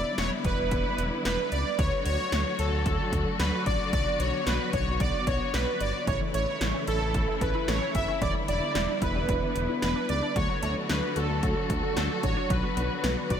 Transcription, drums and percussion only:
0.18 snare loud
0.18 closed hi-hat medium
0.45 kick medium
0.45 closed hi-hat medium
0.71 kick loud
0.71 closed hi-hat medium
0.98 closed hi-hat medium
1.25 snare loud
1.25 closed hi-hat medium
1.52 closed hi-hat medium
1.79 kick loud
1.79 closed hi-hat medium
2.06 closed hi-hat medium
2.32 snare loud
2.32 closed hi-hat medium
2.59 closed hi-hat medium
2.86 kick loud
2.86 closed hi-hat medium
3.13 kick medium
3.13 closed hi-hat medium
3.40 snare loud
3.40 closed hi-hat medium
3.66 kick medium
3.66 closed hi-hat medium
3.93 kick loud
3.93 closed hi-hat medium
4.20 closed hi-hat medium
4.47 snare loud
4.47 closed hi-hat medium
4.73 kick medium
4.73 closed hi-hat medium
5.00 kick loud
5.00 closed hi-hat medium
5.27 kick medium
5.27 closed hi-hat medium
5.54 snare loud
5.54 closed hi-hat medium
5.81 closed hi-hat medium
6.07 kick loud
6.07 closed hi-hat medium
6.34 closed hi-hat medium
6.61 snare loud
6.61 closed hi-hat medium
6.87 closed hi-hat medium
7.14 kick medium
7.14 closed hi-hat medium
7.41 kick medium
7.41 closed hi-hat medium
7.68 snare loud
7.68 closed hi-hat medium
7.95 kick medium
7.95 closed hi-hat medium
8.22 kick loud
8.22 closed hi-hat medium
8.48 closed hi-hat medium
8.75 snare loud
8.75 closed hi-hat medium
9.02 kick medium
9.02 closed hi-hat medium
9.29 kick loud
9.29 closed hi-hat medium
9.56 closed hi-hat medium
9.82 snare loud
9.82 closed hi-hat medium
10.09 closed hi-hat medium
10.36 kick loud
10.36 closed hi-hat medium
10.63 closed hi-hat medium
10.89 snare loud
10.89 closed hi-hat medium
11.16 closed hi-hat medium
11.43 kick medium
11.43 closed hi-hat medium
11.70 kick loud
11.70 closed hi-hat medium
11.97 snare loud
11.97 closed hi-hat medium
12.23 kick medium
12.23 closed hi-hat medium
12.50 kick loud
12.50 closed hi-hat medium
12.77 closed hi-hat medium
13.04 snare loud
13.04 closed hi-hat medium
13.30 kick medium
13.30 closed hi-hat medium

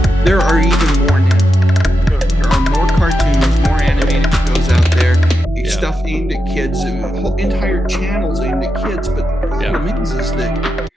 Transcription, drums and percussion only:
0.04 kick medium
0.04 closed hi-hat medium
0.04 percussion blips medium
0.27 kick loud
0.27 percussion blips medium
0.41 closed hi-hat soft
0.41 percussion blips loud
0.49 closed hi-hat medium
0.49 percussion blips medium
0.63 closed hi-hat soft
0.72 clap loud
0.79 clap medium
0.86 clap medium
0.86 closed hi-hat medium
0.94 closed hi-hat medium
1.08 closed hi-hat soft
1.08 percussion blips medium
1.31 closed hi-hat medium
1.31 percussion blips medium
1.40 closed hi-hat medium
1.54 closed hi-hat soft
1.62 percussion blips soft
1.69 percussion blips soft
1.76 closed hi-hat soft
1.76 percussion blips soft
1.80 percussion blips soft
1.85 closed hi-hat medium
1.85 percussion blips medium
2.07 kick loud
2.07 percussion blips medium
2.21 closed hi-hat medium
2.21 percussion blips loud
2.30 closed hi-hat medium
2.44 closed hi-hat soft
2.52 kick medium
2.52 clap loud
2.66 closed hi-hat medium
2.66 percussion blips medium
2.75 closed hi-hat medium
2.89 closed hi-hat soft
2.89 percussion blips medium
2.97 kick loud
3.11 closed hi-hat medium
3.20 closed hi-hat medium
3.20 percussion blips medium
3.34 closed hi-hat soft
3.43 clap loud
3.43 percussion blips loud
3.43 percussion blips medium
3.57 closed hi-hat medium
3.65 kick medium
3.65 closed hi-hat medium
3.65 percussion blips medium
3.79 closed hi-hat soft
3.88 kick loud
3.88 percussion blips medium
4.02 closed hi-hat medium
4.02 percussion blips medium
4.07 closed hi-hat medium
4.07 percussion blips medium
4.15 percussion blips medium
4.24 percussion blips medium
4.33 kick medium
4.33 clap loud
4.47 closed hi-hat medium
4.55 snare medium
4.55 closed hi-hat medium
4.69 snare soft
4.69 closed hi-hat soft
4.75 kick loud
4.75 snare soft
4.78 snare soft
4.78 percussion blips soft
4.83 snare medium
4.83 percussion blips soft
4.85 snare medium
4.85 percussion blips soft
4.92 snare medium
4.92 closed hi-hat medium
4.92 percussion blips soft
4.98 snare medium
4.98 closed hi-hat medium
4.98 percussion blips soft
5.00 percussion blips medium
5.14 closed hi-hat soft
5.23 percussion blips medium
5.30 snare loud
5.46 closed hi-hat medium
5.82 closed hi-hat soft
5.82 percussion blips medium
5.91 closed hi-hat medium
6.05 closed hi-hat soft
6.05 percussion blips medium
6.10 clap loud
6.10 closed hi-hat soft
6.18 closed hi-hat soft
6.27 closed hi-hat soft
6.36 closed hi-hat medium
6.50 closed hi-hat soft
6.72 closed hi-hat soft
6.81 closed hi-hat medium
6.95 closed hi-hat soft
7.03 clap loud
7.03 percussion blips medium
7.17 closed hi-hat soft
7.17 percussion blips medium
7.26 closed hi-hat medium
7.44 percussion blips medium
7.63 closed hi-hat soft
7.63 percussion blips medium
7.71 closed hi-hat medium
7.85 closed hi-hat soft
7.85 percussion blips medium
7.91 clap loud
7.91 closed hi-hat soft
8.08 closed hi-hat soft
8.16 closed hi-hat medium
8.30 closed hi-hat soft
8.53 closed hi-hat soft
8.53 percussion blips soft
8.61 closed hi-hat medium
8.75 closed hi-hat soft
8.75 percussion blips medium
8.84 clap loud
8.98 closed hi-hat soft
8.98 percussion blips medium
9.00 closed hi-hat soft
9.02 closed hi-hat soft
9.04 closed hi-hat soft
9.06 closed hi-hat medium
9.10 closed hi-hat soft
9.13 closed hi-hat soft
9.17 closed hi-hat soft
9.43 closed hi-hat soft
9.43 percussion blips medium
9.47 closed hi-hat soft
9.52 closed hi-hat medium
9.59 closed hi-hat soft
9.66 closed hi-hat soft
9.74 clap loud
9.74 percussion blips medium
9.88 closed hi-hat soft
9.97 closed hi-hat medium
10.19 percussion blips soft
10.33 closed hi-hat soft
10.42 closed hi-hat medium
10.56 closed hi-hat soft
10.64 clap loud
10.78 closed hi-hat soft
10.78 percussion blips medium

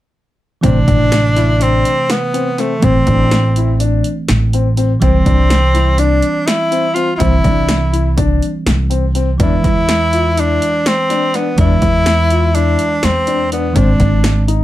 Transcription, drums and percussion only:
0.63 kick medium
0.63 closed hi-hat medium
0.88 kick medium
0.88 closed hi-hat medium
1.12 snare medium
1.12 closed hi-hat medium
1.36 snare soft
1.36 closed hi-hat medium
1.61 closed hi-hat medium
1.85 closed hi-hat medium
2.10 snare medium
2.10 closed hi-hat medium
2.34 closed hi-hat medium
2.58 snare soft
2.58 closed hi-hat soft
2.82 kick medium
2.82 closed hi-hat medium
3.07 kick medium
3.07 closed hi-hat medium
3.31 snare medium
3.31 closed hi-hat medium
3.56 closed hi-hat soft
3.80 closed hi-hat medium
4.04 closed hi-hat soft
4.29 snare medium
4.29 closed hi-hat medium
4.53 closed hi-hat soft
4.77 closed hi-hat medium
5.02 kick medium
5.02 closed hi-hat medium
5.26 kick medium
5.26 closed hi-hat medium
5.50 snare medium
5.50 closed hi-hat medium
5.75 snare soft
5.75 closed hi-hat medium
5.98 closed hi-hat medium
6.22 closed hi-hat medium
6.48 snare medium
6.48 closed hi-hat medium
6.72 closed hi-hat medium
6.96 closed hi-hat medium
7.20 kick medium
7.20 closed hi-hat medium
7.44 kick medium
7.44 closed hi-hat medium
7.69 snare medium
7.69 closed hi-hat medium
7.94 closed hi-hat soft
8.18 kick medium
8.18 closed hi-hat medium
8.42 closed hi-hat soft
8.67 snare loud
8.67 closed hi-hat medium
8.91 closed hi-hat soft
9.15 closed hi-hat medium
9.40 kick medium
9.40 closed hi-hat medium
9.64 kick medium
9.64 closed hi-hat medium
9.89 snare medium
9.89 closed hi-hat medium
10.13 closed hi-hat medium
10.37 closed hi-hat medium
10.62 closed hi-hat medium
10.86 snare medium
10.86 closed hi-hat medium
11.10 snare soft
11.10 closed hi-hat medium
11.34 snare soft
11.34 closed hi-hat medium
11.58 kick medium
11.58 closed hi-hat medium
11.82 kick medium
11.82 closed hi-hat medium
12.06 snare medium
12.06 closed hi-hat medium
12.30 closed hi-hat soft
12.55 closed hi-hat medium
12.79 closed hi-hat soft
13.03 snare medium
13.03 closed hi-hat medium
13.27 closed hi-hat soft
13.52 closed hi-hat medium
13.76 kick medium
13.76 closed hi-hat medium
14.00 kick medium
14.00 snare soft
14.00 closed hi-hat medium
14.24 snare medium
14.24 closed hi-hat medium
14.48 closed hi-hat medium

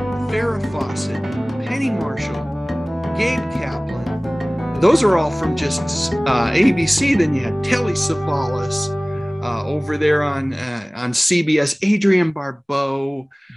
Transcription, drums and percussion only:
0.12 high bongo soft
0.12 high conga medium
0.29 high bongo medium
0.29 high conga soft
0.47 high conga soft
0.63 high bongo medium
0.63 high conga loud
0.63 claves medium
0.81 high bongo medium
0.81 high conga loud
0.98 low bongo medium
0.98 high conga soft
1.15 low bongo loud
1.15 high conga soft
1.15 claves medium
1.32 low bongo medium
1.32 high conga medium
1.49 low bongo loud
1.49 high conga medium
1.66 high bongo medium
1.66 high conga soft
1.66 claves medium
1.84 high conga soft
2.01 high bongo medium
2.01 high conga medium
2.17 high bongo soft
2.17 high conga soft
2.17 claves medium
2.34 high bongo medium
2.34 high conga soft
2.52 high bongo soft
2.52 high conga soft
2.69 high bongo medium
2.69 low bongo medium
2.69 high conga medium
2.69 claves medium
2.86 high bongo soft
2.86 high conga medium
3.04 high bongo medium
3.04 high conga soft
3.21 high conga soft
3.37 high bongo medium
3.37 high conga loud
3.37 claves medium
3.55 high bongo soft
3.55 high conga medium
3.72 high bongo medium
3.72 high conga soft
3.89 high bongo soft
3.89 high conga soft
3.89 claves medium
4.06 high bongo medium
4.06 low bongo medium
4.06 high conga medium
4.24 high bongo soft
4.24 high conga medium
4.40 high bongo medium
4.40 high conga soft
4.40 claves medium
4.59 high conga soft
4.75 high bongo medium
4.75 high conga medium
4.92 high bongo soft
4.92 high conga soft
4.92 claves medium
5.09 high bongo medium
5.09 high conga soft
5.26 high bongo soft
5.26 high conga soft
5.43 high bongo medium
5.43 low bongo medium
5.43 high conga medium
5.43 claves medium
5.61 high bongo soft
5.61 high conga medium
5.78 high bongo medium
5.78 high conga soft
5.96 high conga soft
6.12 high bongo medium
6.12 high conga medium
6.12 claves medium
6.29 high bongo soft
6.29 high conga medium
6.46 high bongo medium
6.46 high conga medium
6.63 high bongo loud
6.63 low conga loud
6.63 claves medium
6.80 low conga medium
6.97 low bongo medium
6.97 low conga medium
7.14 low bongo medium
7.14 low conga loud
7.14 claves medium

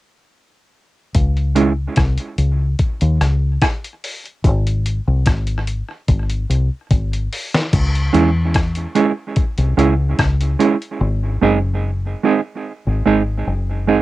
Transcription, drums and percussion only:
1.15 kick loud
1.15 closed hi-hat loud
1.37 closed hi-hat soft
1.56 closed hi-hat medium
1.96 kick loud
1.96 cross-stick loud
1.96 closed hi-hat medium
2.18 closed hi-hat medium
2.38 closed hi-hat medium
2.79 kick medium
2.79 closed hi-hat medium
3.01 closed hi-hat medium
3.21 cross-stick medium
3.21 closed hi-hat medium
3.62 kick loud
3.62 cross-stick loud
3.62 closed hi-hat medium
3.84 closed hi-hat medium
4.04 open hi-hat medium
4.25 closed hi-hat soft
4.44 kick loud
4.44 closed hi-hat medium
4.67 closed hi-hat medium
4.86 closed hi-hat medium
5.26 kick loud
5.26 cross-stick medium
5.26 closed hi-hat medium
5.47 closed hi-hat medium
5.67 closed hi-hat medium
6.08 kick loud
6.08 closed hi-hat medium
6.30 closed hi-hat medium
6.51 closed hi-hat medium
6.91 kick loud
6.91 closed hi-hat medium
7.13 closed hi-hat soft
7.32 open hi-hat medium
7.54 snare medium
7.54 closed hi-hat soft
7.73 kick loud
7.73 closed hi-hat loud
7.73 crash loud
7.95 closed hi-hat medium
8.14 closed hi-hat medium
8.54 kick loud
8.54 cross-stick loud
8.54 closed hi-hat medium
8.75 closed hi-hat medium
8.96 closed hi-hat medium
9.36 kick loud
9.36 closed hi-hat medium
9.58 closed hi-hat medium
9.79 closed hi-hat medium
10.19 kick loud
10.19 cross-stick loud
10.19 closed hi-hat medium
10.41 closed hi-hat medium
10.60 closed hi-hat medium
10.82 closed hi-hat soft

